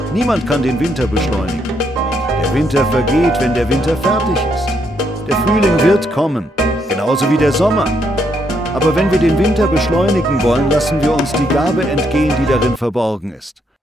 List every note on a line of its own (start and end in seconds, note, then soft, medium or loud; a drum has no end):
0.00 0.17 G#1 loud
0.00 0.10 G#3 medium
0.00 0.11 C4 medium
0.05 high conga soft
0.05 maracas soft
0.20 0.95 G1 medium
0.20 cowbell medium
0.20 high conga medium
0.20 low agogo loud
0.20 claves medium
0.20 maracas medium
0.36 cowbell medium
0.36 high conga medium
0.36 maracas soft
0.52 0.98 D3 medium
0.52 0.99 F3 medium
0.52 0.99 B3 medium
0.52 cowbell loud
0.52 low agogo medium
0.52 maracas medium
0.69 high conga soft
0.69 low agogo loud
0.69 claves medium
0.69 maracas soft
0.84 cowbell medium
0.84 high conga medium
0.84 maracas medium
1.00 1.45 C2 medium
1.00 cowbell medium
1.00 high conga soft
1.00 low agogo medium
1.00 maracas soft
1.16 1.38 D#3 medium
1.16 1.38 G3 medium
1.16 1.39 C4 medium
1.16 cowbell loud
1.16 high conga soft
1.16 low conga loud
1.16 high timbale medium
1.16 low agogo loud
1.16 claves medium
1.16 maracas medium
1.27 low timbale medium
1.33 cowbell medium
1.33 high conga soft
1.33 low conga medium
1.33 maracas soft
1.38 low timbale medium
1.48 2.23 C2 medium
1.48 cowbell medium
1.48 high conga medium
1.48 low timbale medium
1.48 low agogo medium
1.48 maracas medium
1.59 low timbale medium
1.65 cowbell medium
1.65 high conga medium
1.65 maracas soft
1.69 low timbale loud
1.80 cowbell loud
1.80 high conga soft
1.80 low agogo loud
1.80 claves medium
1.80 maracas medium
1.95 2.10 D#3 medium
1.95 2.10 G3 soft
1.95 2.11 C4 medium
1.95 2.26 C5 medium
1.95 2.26 D#5 medium
1.95 2.26 G5 medium
1.95 2.26 C6 loud
1.95 high conga soft
1.95 maracas soft
2.12 cowbell medium
2.12 high conga medium
2.12 low agogo loud
2.12 claves medium
2.12 maracas medium
2.24 2.26 F#5 medium
2.28 2.73 G#1 medium
2.28 2.39 G4 medium
2.28 2.38 C5 medium
2.28 2.38 D#5 medium
2.28 2.38 G5 loud
2.28 high conga soft
2.28 maracas soft
2.44 3.05 D#3 medium
2.44 3.06 G#3 medium
2.44 3.06 C4 medium
2.44 cowbell loud
2.44 high conga soft
2.44 low agogo medium
2.44 maracas medium
2.61 high conga soft
2.61 maracas soft
2.76 3.50 G1 medium
2.76 2.91 C5 medium
2.76 2.91 D#5 medium
2.76 2.91 G#5 medium
2.76 2.92 C6 medium
2.76 cowbell medium
2.76 high conga medium
2.76 low timbale medium
2.76 low agogo loud
2.76 claves medium
2.76 maracas medium
2.92 3.08 G#4 medium
2.92 3.08 C5 medium
2.92 3.08 D#5 medium
2.92 3.08 G#5 medium
2.92 cowbell medium
2.92 high conga medium
2.92 maracas soft
3.07 3.53 D3 medium
3.07 3.54 F3 soft
3.07 3.54 B3 medium
3.07 3.24 G4 medium
3.07 3.23 B4 medium
3.07 3.23 D5 medium
3.07 3.24 G5 medium
3.07 cowbell loud
3.07 high conga soft
3.07 low agogo medium
3.07 maracas medium
3.24 3.54 F4 medium
3.24 3.54 B4 medium
3.24 3.54 D5 medium
3.24 3.54 F5 loud
3.24 low agogo loud
3.24 claves medium
3.24 maracas soft
3.40 cowbell medium
3.40 high conga loud
3.40 maracas medium
3.55 4.01 C2 loud
3.55 cowbell medium
3.55 high conga soft
3.55 low agogo medium
3.55 maracas soft
3.71 4.17 D#3 medium
3.71 4.18 G3 soft
3.71 4.18 C4 medium
3.71 cowbell loud
3.71 high conga soft
3.71 low conga medium
3.71 low agogo loud
3.71 claves medium
3.71 maracas medium
3.88 cowbell medium
3.88 high conga soft
3.88 maracas soft
4.04 4.78 C2 loud
4.04 4.20 C5 medium
4.04 4.20 D#5 medium
4.04 4.20 G5 medium
4.04 4.19 C6 loud
4.04 cowbell medium
4.04 high conga loud
4.04 low timbale medium
4.04 low agogo medium
4.04 maracas medium
4.20 4.36 G#4 medium
4.20 4.35 G#5 medium
4.20 cowbell medium
4.20 high conga medium
4.20 maracas soft
4.31 4.33 F#5 medium
4.35 4.51 G4 medium
4.35 4.51 C5 medium
4.35 4.51 D#5 medium
4.35 4.51 G5 medium
4.35 cowbell loud
4.35 high conga soft
4.35 low agogo loud
4.35 claves medium
4.35 maracas medium
4.51 4.81 F4 medium
4.51 4.81 F5 loud
4.51 high conga soft
4.51 maracas soft
4.67 cowbell medium
4.67 high conga medium
4.67 low agogo loud
4.67 claves medium
4.67 maracas medium
4.83 5.28 G#1 loud
4.83 high conga soft
4.83 maracas soft
4.98 5.20 D#3 medium
4.98 5.20 G#3 medium
4.98 5.21 C4 medium
4.98 cowbell loud
4.98 high conga soft
4.98 low agogo medium
4.98 maracas medium
5.16 high conga soft
5.16 maracas soft
5.31 5.61 G1 loud
5.31 5.46 D#5 medium
5.31 5.46 G#5 medium
5.31 5.46 C6 medium
5.31 5.47 D#6 loud
5.31 cowbell medium
5.31 high conga medium
5.31 low timbale medium
5.31 low agogo loud
5.31 claves medium
5.31 maracas medium
5.47 5.63 C5 medium
5.47 5.63 D#5 medium
5.47 5.63 G#5 medium
5.47 5.63 C6 loud
5.47 cowbell medium
5.47 high conga medium
5.47 maracas soft
5.63 5.75 G1 medium
5.63 5.73 G4 medium
5.63 5.73 B4 loud
5.63 5.73 D5 loud
5.63 cowbell loud
5.63 high conga loud
5.63 high timbale loud
5.63 claves loud
5.63 maracas loud
5.78 5.91 G1 loud
5.78 5.89 G4 loud
5.78 5.89 B4 loud
5.78 5.89 D5 loud
5.78 cowbell loud
5.78 high conga loud
5.78 high timbale loud
5.78 claves loud
5.78 maracas loud
6.58 6.70 C2 loud
6.58 6.69 G4 loud
6.58 6.69 C5 medium
6.58 6.69 D#5 loud
6.58 cowbell loud
6.58 high conga loud
6.58 high timbale loud
6.58 claves loud
6.58 maracas medium
6.90 cowbell loud
6.90 high conga soft
6.90 low agogo loud
6.90 claves medium
6.90 maracas medium
7.07 7.20 C4 medium
7.07 7.20 C5 medium
7.07 7.20 C6 medium
7.07 high conga soft
7.07 maracas soft
7.22 7.36 D#3 medium
7.22 7.36 D#4 medium
7.22 7.36 D#5 medium
7.22 cowbell medium
7.22 high conga medium
7.22 low agogo loud
7.22 claves medium
7.22 maracas medium
7.38 7.82 G#1 loud
7.38 7.64 C4 medium
7.38 7.64 C5 medium
7.38 7.65 C6 medium
7.38 maracas soft
7.54 cowbell loud
7.54 high conga soft
7.54 low agogo medium
7.54 maracas medium
7.70 7.96 D#4 medium
7.70 7.96 D#5 medium
7.70 7.96 D#6 medium
7.70 high conga soft
7.70 maracas soft
7.85 8.59 G1 medium
7.85 cowbell medium
7.85 high conga medium
7.85 low timbale medium
7.85 low agogo loud
7.85 claves medium
7.85 maracas medium
8.02 8.15 G3 medium
8.02 8.15 G4 medium
8.02 8.15 G5 medium
8.02 cowbell medium
8.02 high conga medium
8.02 maracas soft
8.18 8.44 D3 medium
8.18 8.44 D4 medium
8.18 8.44 D5 medium
8.18 cowbell loud
8.18 low agogo medium
8.18 maracas medium
8.34 high conga soft
8.34 low agogo loud
8.34 claves medium
8.34 maracas soft
8.49 8.75 F3 medium
8.49 8.75 F4 medium
8.49 8.76 F5 medium
8.49 cowbell medium
8.49 high conga loud
8.49 maracas medium
8.65 9.09 C2 medium
8.65 cowbell medium
8.65 high conga soft
8.65 low agogo medium
8.65 maracas soft
8.81 8.94 C4 medium
8.81 8.94 C5 medium
8.81 8.94 C6 medium
8.81 cowbell loud
8.81 high conga soft
8.81 low conga medium
8.81 low agogo loud
8.81 claves medium
8.81 maracas medium
8.97 9.23 D#3 loud
8.97 9.23 D#4 loud
8.97 9.23 D#5 medium
8.97 cowbell medium
8.97 high conga soft
8.97 low conga medium
8.97 maracas soft
9.12 9.86 C2 loud
9.12 cowbell medium
9.12 high conga medium
9.12 low agogo medium
9.12 maracas medium
9.29 9.55 G3 medium
9.29 9.55 G4 medium
9.29 9.55 G5 medium
9.29 cowbell medium
9.29 high conga medium
9.29 maracas soft
9.44 cowbell loud
9.44 low agogo loud
9.44 claves medium
9.44 maracas medium
9.60 9.73 C4 medium
9.60 9.74 C5 medium
9.60 9.74 C6 medium
9.60 high conga soft
9.60 maracas soft
9.76 9.89 D#3 medium
9.76 9.89 D#4 medium
9.76 9.89 D#5 medium
9.76 cowbell medium
9.76 high conga medium
9.76 low agogo loud
9.76 claves medium
9.76 maracas medium
9.92 10.36 G#1 loud
9.92 10.18 C4 medium
9.92 10.18 C5 medium
9.92 10.19 C6 medium
9.92 high conga soft
9.92 maracas soft
10.08 cowbell loud
10.08 high conga soft
10.08 low agogo medium
10.08 maracas medium
10.24 10.50 D#4 medium
10.24 10.50 D#5 medium
10.24 10.50 D#6 medium
10.24 high conga soft
10.24 maracas soft
10.39 11.13 G1 medium
10.39 cowbell medium
10.39 high conga medium
10.39 low agogo loud
10.39 claves medium
10.39 maracas medium
10.55 10.69 G3 medium
10.55 10.69 G4 medium
10.55 10.69 G5 medium
10.55 cowbell medium
10.55 maracas soft
10.71 10.98 D3 medium
10.71 10.98 D4 medium
10.71 10.98 D5 medium
10.71 cowbell loud
10.71 high conga soft
10.71 low agogo medium
10.71 maracas medium
10.87 high conga soft
10.87 low agogo loud
10.87 claves medium
10.87 maracas soft
11.03 11.29 F3 medium
11.03 11.29 F4 medium
11.03 11.29 F5 medium
11.03 cowbell medium
11.03 high conga medium
11.03 maracas medium
11.18 11.63 C2 medium
11.18 cowbell medium
11.18 high bongo loud
11.18 high conga soft
11.18 low agogo medium
11.18 maracas soft
11.33 11.47 C4 medium
11.33 11.47 C5 medium
11.33 11.48 C6 medium
11.33 cowbell loud
11.33 high bongo medium
11.33 high conga soft
11.33 low conga medium
11.33 low agogo loud
11.33 claves medium
11.33 maracas medium
11.50 11.76 D#3 medium
11.50 11.77 D#4 medium
11.50 11.77 D#5 medium
11.50 cowbell medium
11.50 low bongo loud
11.50 high conga soft
11.50 low conga medium
11.50 maracas soft
11.66 12.40 C2 medium
11.66 cowbell medium
11.66 high conga medium
11.66 low timbale medium
11.66 low agogo medium
11.66 maracas medium
11.82 12.09 G3 medium
11.82 12.09 G4 medium
11.82 12.09 G5 medium
11.82 cowbell medium
11.82 low bongo medium
11.82 maracas soft
11.98 cowbell loud
11.98 high conga soft
11.98 low agogo loud
11.98 claves medium
11.98 maracas medium
12.14 12.27 C4 medium
12.14 12.27 C5 medium
12.14 12.28 C6 medium
12.14 high conga soft
12.14 maracas soft
12.30 12.44 D#3 medium
12.30 12.44 D#4 medium
12.30 12.44 D#5 medium
12.30 cowbell medium
12.30 high conga loud
12.30 low agogo loud
12.30 claves medium
12.30 maracas medium
12.46 12.76 G#1 loud
12.46 12.72 C4 medium
12.46 12.72 C5 medium
12.46 12.73 C6 medium
12.46 high conga soft
12.46 maracas soft
12.62 cowbell loud
12.62 high conga soft
12.62 low agogo medium
12.62 maracas medium